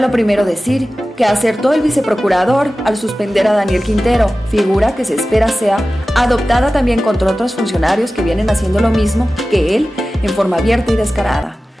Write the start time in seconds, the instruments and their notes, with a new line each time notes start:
0.08 synth stab D2
0.38 synth stab C4 D4 F4 A4
0.68 synth stab A2
0.98 synth stab C4 D4 F4 A4
1.28 synth stab B2, synth pluck B4
1.58 synth stab B3 D4 F4 B4
1.74 synth pluck B4
1.88 synth stab B2
2.04 synth pluck A4
2.18 synth stab B3 D4 F4 B4, synth pluck B4
2.48 synth stab B2
2.78 synth stab B3 D4 F4 A4
3.08 synth stab B2, synth pluck B4
3.38 synth stab B3 D4 F4 B4
3.68 sub bass A1, synth pluck C5, kick, closed hi-hat, crash
3.84 closed hi-hat
3.98 clean electric guitar C4 E4 G4, synth stab C4 E4 G4 A4 C5, closed hi-hat
4.14 synth pluck D5, kick
4.28 cross-stick, closed hi-hat
4.58 synth stab C4 E4 G4 A4 C5, clean electric guitar C4 E4 G4, synth pluck C5, snare, clap, closed hi-hat
4.74 kick
4.89 closed hi-hat
5.18 synth stab C4 E4 G4 A4 C5, clean electric guitar C4 E4 G4, closed hi-hat
5.34 kick
5.48 synth pluck C5, snare, clap, closed hi-hat
5.64 muted clean electric guitar stroke
5.78 sub bass D2, clean electric guitar C4 E4 G4, synth stab C4 E4 G4 A4 B4, closed hi-hat
6.08 sub bass G1, synth pluck D5, kick, closed hi-hat
6.24 closed hi-hat
6.38 synth stab B3 D4 F4 G4 B4, clean electric guitar B3 F4 G4, closed hi-hat
6.54 synth pluck E5, kick
6.68 cross-stick, closed hi-hat
6.98 synth stab B3 D4 F4 G4 B4, clean electric guitar B3 F4 G4, synth pluck D5, closed hi-hat
7.14 kick
7.28 synth pluck B4, closed hi-hat
7.58 synth stab B3 D4 F4 G4 B4, clean electric guitar B3 F4 G4, synth pluck G4, closed hi-hat
7.74 kick
7.88 snare, clap, closed hi-hat
8.18 sub bass A1, synth stab B3 D4 F4 G4 A4, clean electric guitar B3 F4 G4, closed hi-hat
8.48 sub bass D2, synth pluck C5, kick, closed hi-hat
8.64 closed hi-hat
8.78 synth stab C4 D4 F4 A4 C5, clean electric guitar C4 F4 A4, closed hi-hat
8.94 synth pluck D5, kick
9.08 cross-stick, closed hi-hat
9.38 synth stab C4 D4 F4 A4 B4, clean electric guitar C4 F4 A4, synth pluck C5, snare, clap, closed hi-hat
9.54 kick
9.69 closed hi-hat
9.98 synth stab C4 D4 F4 A4 C5, clean electric guitar C4 F4 A4, closed hi-hat
10.14 kick
10.28 synth pluck C5, snare, clap, closed hi-hat
10.44 muted clean electric guitar stroke
10.58 sub bass C2, synth stab C4 D4 F4 A4 D5, clean electric guitar C4 F4 A4, closed hi-hat
10.88 sub bass B1, synth pluck D5, kick, closed hi-hat
11.04 closed hi-hat
11.18 synth stab B3 D4 F4 B4 D5, clean electric guitar D4 F4 B4, closed hi-hat
11.34 synth pluck E5, kick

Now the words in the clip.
lo primero decir que acertó el viceprocurador al suspender a Daniel Quintero, figura que se espera sea adoptada también contra otros funcionarios que vienen haciendo lo mismo que él en forma abierta y descarada.